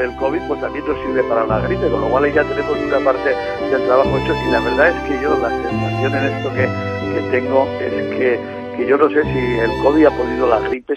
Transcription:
Already playing: C2 C4 E4 G4 G5
0.21 C4 E4 G4
0.64 G4 C5
1.07 C4 E4 G4 A4
1.49 B1 F4 G4 D5
1.90 D4 F4 G4 A4
2.33 E4 G4 E5
2.73 D4 F4 G4 A4
3.15 G4 B4 D5
3.59 D4 F4 G4
4.04 C2 E4 A4 A5
4.45 C4 E4 G4
4.86 D4 G5
5.28 C4 E4 G4
5.68 A2 F4 F5
6.13 C4 F4 A4
6.54 G2 B3 B4 E5
7.02 D4 G4 B4
7.46 B3 D5
7.90 A3 D4 G4 B4
8.34 B3
8.79 D4 G4 B4
9.22 C2 E4 A5
9.67 E4 G4 C5
10.09 A4 G5
10.52 E4 G4 C5

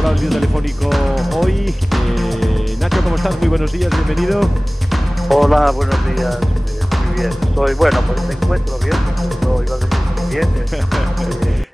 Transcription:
0.06 F2, snare, shaker
0.17 F3, open hi-hat
0.31 G#2, snare, closed hi-hat, shaker
0.42 F2, kick, cross-stick, closed hi-hat, shaker
0.56 cross-stick, shaker
0.67 open hi-hat
0.81 F2, closed hi-hat, shaker
0.92 D#2, kick, cross-stick, clap, closed hi-hat, shaker
1.06 F3, closed hi-hat, shaker
1.17 F3, open hi-hat
1.24 closed hi-hat
1.31 G#2, cross-stick, closed hi-hat, shaker
1.42 F2, kick, closed hi-hat, shaker
1.56 shaker
1.67 cross-stick, open hi-hat
1.81 F2, closed hi-hat, shaker
1.92 D#2, kick, clap, closed hi-hat, shaker
2.06 F3, shaker
2.17 F3, cross-stick, open hi-hat
2.31 G#2, closed hi-hat, shaker
2.42 F2, kick, cross-stick, closed hi-hat, shaker
2.56 cross-stick, shaker
2.67 open hi-hat
2.81 F2, closed hi-hat, shaker
2.92 D#2, kick, cross-stick, clap, closed hi-hat, shaker
3.06 F3, closed hi-hat, shaker
3.17 F3, open hi-hat
3.24 closed hi-hat
3.31 G#2, cross-stick, closed hi-hat, shaker
3.42 F2, kick, closed hi-hat, shaker
3.56 shaker
3.67 cross-stick, open hi-hat
3.81 F2, closed hi-hat, shaker
3.92 D#2, kick, clap, closed hi-hat, shaker
4.06 F3, shaker
4.17 F3, cross-stick, open hi-hat
4.31 G#2, closed hi-hat, shaker
4.42 F2, kick, cross-stick, closed hi-hat, shaker
4.56 cross-stick, shaker
4.67 open hi-hat
4.81 F2, closed hi-hat, shaker
4.92 D#2, kick, cross-stick, clap, closed hi-hat, shaker
5.06 F3, closed hi-hat, shaker
5.17 F3, open hi-hat
5.24 closed hi-hat
5.31 G#2, cross-stick, closed hi-hat, shaker
5.42 F2, kick, closed hi-hat, shaker
5.56 shaker
5.67 cross-stick, open hi-hat
5.81 F2, closed hi-hat, shaker
5.92 D#2, kick, clap, closed hi-hat, shaker
6.06 F3, shaker
6.17 F3, cross-stick, open hi-hat
6.31 G#2, closed hi-hat, shaker
6.42 F2, kick, cross-stick, closed hi-hat, shaker
6.56 cross-stick, shaker
6.67 open hi-hat
6.81 F2, closed hi-hat, shaker
6.92 D#2, kick, cross-stick, clap, closed hi-hat, shaker
7.06 F3, closed hi-hat, shaker
7.17 F3, open hi-hat
7.24 closed hi-hat
7.31 G#2, cross-stick, closed hi-hat, shaker
7.42 F2, kick, closed hi-hat, shaker
7.56 shaker
7.67 cross-stick, open hi-hat
7.81 F2, closed hi-hat, shaker
7.92 D#2, kick, clap, closed hi-hat, shaker
8.06 F3, shaker
8.17 F3, cross-stick, open hi-hat
8.31 G#2, closed hi-hat, shaker
8.42 F2, kick, cross-stick, closed hi-hat, shaker
8.56 cross-stick, shaker
8.67 open hi-hat
8.81 F2, closed hi-hat, shaker
8.92 D#2, kick, cross-stick, clap, closed hi-hat, shaker
9.06 F3, closed hi-hat, shaker
9.17 F3, open hi-hat
9.24 closed hi-hat
9.31 G#2, cross-stick, closed hi-hat, shaker
9.42 F2, kick, closed hi-hat, shaker
9.56 shaker
9.67 cross-stick, open hi-hat
9.81 F2, closed hi-hat, shaker
9.92 D#2, kick, clap, closed hi-hat, shaker
10.06 F3, shaker
10.17 F3, cross-stick, open hi-hat
10.31 G#2, closed hi-hat, shaker
10.42 F2, kick, cross-stick, closed hi-hat, shaker
10.56 cross-stick, shaker
10.67 open hi-hat
10.81 F2, closed hi-hat, shaker
10.92 D#2, kick, cross-stick, clap, closed hi-hat, shaker
11.06 F3, closed hi-hat, shaker
11.17 F3, open hi-hat
11.24 closed hi-hat
11.31 G#2, cross-stick, closed hi-hat, shaker
11.42 F2, kick, closed hi-hat, shaker
11.56 shaker

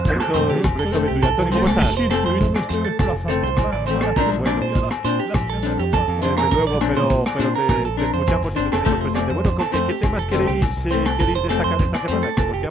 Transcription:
Already playing: F2 C5
0.05 kick, shekere
0.20 A4, cross-stick, low agogo, shekere
0.34 F2 A3 C4 C5, closed hi-hat, shekere
0.50 G4
0.64 F1, kick, cross-stick, low agogo, shekere
0.79 A4
0.92 A3 C4, closed hi-hat, shekere
1.08 C2 G4
1.22 A4, kick, cross-stick, low agogo, shekere
1.39 C2
1.51 A3 C4 C5, closed hi-hat, shekere
1.67 A4, cross-stick, low agogo
1.81 F1 A4, kick, shekere
1.97 C5, shekere
2.10 A3 C4 A4, cross-stick, closed hi-hat, low agogo, shekere
2.26 F2 C5
2.41 kick, shekere
2.55 D5, cross-stick, low agogo, shekere
2.69 F2 A3 C5, muted nylon-string guitar stroke, closed hi-hat, shekere
2.85 A4
2.99 F1 A4, kick, cross-stick, low agogo, shekere
3.28 A3 C4 A4, closed hi-hat, shekere
3.43 C2 C5, shekere
3.57 kick, cross-stick, low agogo, shekere
3.73 A1 D5
3.86 C4 C5, closed hi-hat, shekere
3.90 A3
4.01 A4, cross-stick, low agogo
4.16 A#1 F3 D4 A#4, muted nylon-string guitar stroke, kick, shekere
4.32 muted clean electric guitar stroke, shekere
4.46 C4 D4 D5, cross-stick, closed hi-hat, low agogo
4.61 A#2 C5
4.75 kick, shekere
4.91 muted clean electric guitar stroke, cross-stick, low agogo, shekere
5.04 A#2 C4 D4 C5, closed hi-hat, shekere
5.20 G4
5.34 A#1, kick, cross-stick, low agogo, shekere
5.50 A4
5.63 C4 D4, closed hi-hat, shekere
5.78 F2 G4, shekere
5.93 A4, kick, cross-stick, low agogo, shekere
6.08 F2
6.22 C4 D4 C5, closed hi-hat, shekere
6.38 A#4, cross-stick, low agogo
6.51 A#1 A#4, kick, shekere
6.67 D5, shekere
6.81 C4 D4, cross-stick, closed hi-hat, low agogo
6.96 A#2 C5, shekere
7.10 kick, shekere
7.26 D5, cross-stick, low agogo, shekere
7.39 A#2 C4 D4 C5, closed hi-hat, shekere
7.56 A#4
7.69 A#1 A#4, kick, cross-stick, low agogo, shekere
7.84 A4, shekere
7.97 C4 D4 A#4, closed hi-hat
8.13 F2 C5, shekere
8.27 kick, cross-stick, low agogo, shekere
8.42 F#1, shekere
8.56 G1 C4 D4 C5, closed hi-hat, shekere
8.72 F1 A4, cross-stick, low agogo, shekere
8.85 F1 F3 A3 C4 A4, kick, shekere
9.01 C5, shekere
9.14 A3 C4 D5, cross-stick, closed hi-hat, low agogo, shekere
9.30 F2 C5
9.45 kick, shekere
9.59 A4, cross-stick, low agogo, shekere
9.72 F2 A3 C4 C5, closed hi-hat, shekere
9.89 G4
10.03 F1, kick, cross-stick, low agogo, shekere
10.19 A4
10.31 A3 C4, closed hi-hat, shekere
10.47 C2 G4, shekere
10.62 kick, cross-stick, low agogo, shekere
10.77 C2
10.90 A3 C4 C5, closed hi-hat, shekere
11.06 A4, cross-stick, low agogo
11.20 F1 A4, kick, shekere
11.35 C5, shekere
11.49 A3 C4 A4, cross-stick, closed hi-hat, low agogo, shekere
11.64 F2 C5
11.79 kick, shekere
11.94 D5, cross-stick, low agogo, shekere
12.08 F2 A3 C4 C5, closed hi-hat, shekere
12.23 A4
12.37 F1 A4, kick, cross-stick, low agogo, shekere
12.54 G4

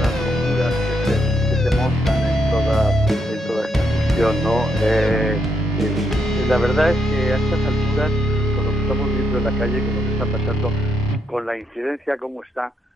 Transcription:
0.04 E1 E2 B2 E3 B4, kick, open hi-hat
0.70 G#1 G#2 D#3 G#3, open hi-hat
1.04 C#1 C#2 G#2 C#5, snare, open hi-hat
1.63 B4
1.72 E1 E2 B2 E3, kick, open hi-hat
2.06 C#1 C#2 G#2 C#3 E5, kick, open hi-hat
2.72 C#1 C#2 G#2, open hi-hat
3.07 C#5, snare, open hi-hat
3.74 D1 D2 A2 D3 C#5, kick, open hi-hat
4.09 E1 E2 B2 E3, kick, open hi-hat
4.74 G#1 G#2 D#3 G#3, open hi-hat
5.09 G1 G2 D3 G3, high tom
5.44 kick
5.80 snare
5.97 snare
6.11 C#1 C#2 G#2 G#4, kick, crash
6.15 C#3

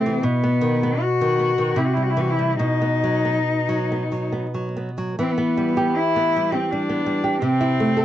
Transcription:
Already playing: C3 A3 C4
0.06 E3
0.23 B2 B3
0.44 B3
0.61 D#3
0.83 B3
1.01 F#4
1.21 D#3
1.39 B3
1.58 D#3
1.76 C3 E4
1.85 F#4
1.93 G3 E4
2.03 F#4
2.10 E4
2.17 E3 F#4
2.30 E4
2.39 G3
2.59 B2 D#4
2.81 B3
3.04 F#3
3.25 B3
3.69 F#3
3.92 B3
4.12 F#3
4.32 B3
4.54 F#3
4.76 B3
4.98 F#3
5.19 E3 B3 C4
5.31 B3
5.38 B3
5.57 G3
5.77 G4
5.96 E4
6.16 B3
6.36 G3
6.52 C4 G4
6.71 G3 D4
6.89 B3
7.06 G3
7.24 G4
7.42 C3 C4
7.61 E4
7.80 A3
7.97 A4

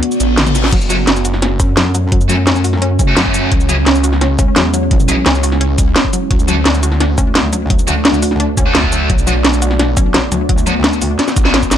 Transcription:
Already playing: B3 D4 F#4 D5
0.03 closed hi-hat, reverse cymbal
0.11 cabasa
0.20 A1, closed hi-hat, cabasa
0.38 snare, closed hi-hat, high tom
0.46 high tom, cabasa
0.55 snare, closed hi-hat, cabasa
0.64 snare
0.72 F#1 F#3 A3 C#4 C#5, kick, closed hi-hat, crash
0.81 cabasa
0.90 F#3 A3 C#4 F#4, closed hi-hat, cabasa
1.07 F#1 C#4, snare, closed hi-hat
1.16 cabasa
1.25 F#4, closed hi-hat, cabasa
1.34 snare
1.42 C#4, snare, closed hi-hat
1.60 F#2 C#4, kick, closed hi-hat, cabasa
1.77 F#3, snare, closed hi-hat
1.95 F#3, closed hi-hat, cabasa
2.12 F#3, kick, closed hi-hat
2.21 cabasa
2.29 F#3 A3 C#4 F#4, closed hi-hat, cabasa
2.47 C#4, snare, closed hi-hat
2.56 cabasa
2.64 F#4, open hi-hat, cabasa
2.73 snare
2.82 C#4, closed hi-hat
2.99 F#1 C#4, kick, closed hi-hat, cabasa
3.08 A3 C#4 F#4
3.17 F#2 F#3, snare, closed hi-hat
3.25 kick
3.34 F#3, closed hi-hat, cabasa
3.51 C#2 F#3 G#3 E4, kick, closed hi-hat
3.60 cabasa
3.69 F#3 C#4 E4 G#4, closed hi-hat, cabasa
3.86 C#2 C#4, snare, closed hi-hat
3.95 cabasa
4.04 F#4, closed hi-hat, cabasa
4.13 snare
4.21 C#4, snare, closed hi-hat
4.39 C#2 C#4, kick, closed hi-hat, cabasa
4.56 E2 F#3, snare, closed hi-hat
4.74 F#3, closed hi-hat, cabasa
4.91 F#3, kick, closed hi-hat
5.00 cabasa
5.08 B1 F#3 C#4 E4 G#4, closed hi-hat, cabasa
5.26 C#2 C#4, snare, closed hi-hat
5.35 cabasa
5.43 F#4, open hi-hat, cabasa
5.52 snare
5.61 C#4, closed hi-hat
5.78 C#2 G#3, kick, closed hi-hat, cabasa
5.96 C#4, snare, closed hi-hat
6.04 kick
6.13 F#3, closed hi-hat, cabasa
6.30 D2 F#3 A3 D4 F#4 D5, kick, closed hi-hat
6.39 cabasa
6.48 F#3 A3 D4 F#4, closed hi-hat, cabasa
6.65 D2 D4, snare, closed hi-hat
6.74 cabasa
6.83 F#4, closed hi-hat, cabasa
6.92 snare
7.00 D4, snare, closed hi-hat
7.18 D2 C#4, kick, closed hi-hat, cabasa
7.35 F#3, snare, closed hi-hat
7.53 F#3, closed hi-hat, cabasa
7.70 F#3, kick, closed hi-hat
7.79 cabasa
7.87 F#3 A3 D4 F#4, closed hi-hat, cabasa
8.05 D4, snare, closed hi-hat
8.14 cabasa
8.22 F#4, open hi-hat, cabasa
8.31 snare
8.40 D4, closed hi-hat
8.57 D2 C#4, kick, closed hi-hat, cabasa
8.66 A3 D4 F#4
8.75 D2 F#3, snare, closed hi-hat
8.83 kick
8.92 F#3, closed hi-hat, cabasa
9.10 B1 F#3 B3 F#4, kick, closed hi-hat
9.18 cabasa
9.27 F#3 B3 D4 F#4, closed hi-hat, cabasa
9.44 B1 D4, snare, closed hi-hat
9.53 cabasa
9.62 F#4, closed hi-hat, cabasa
9.71 snare
9.79 D4, snare, closed hi-hat
9.97 B1 C#4, kick, closed hi-hat, cabasa
10.14 F#3, snare, closed hi-hat
10.32 D2 F#3, closed hi-hat, cabasa
10.49 F#3, kick, closed hi-hat
10.58 cabasa
10.66 F#3 B3 D4 F#4, closed hi-hat, cabasa
10.84 D4, snare, closed hi-hat
10.93 cabasa
11.02 F#4, open hi-hat, cabasa
11.19 D4, snare, closed hi-hat
11.28 snare, cabasa
11.36 A1 F#4, kick, closed hi-hat, cabasa
11.45 B3 D4 F#4, snare
11.54 C#4, snare, closed hi-hat
11.63 kick, cabasa
11.71 G#3, snare, closed hi-hat, cabasa

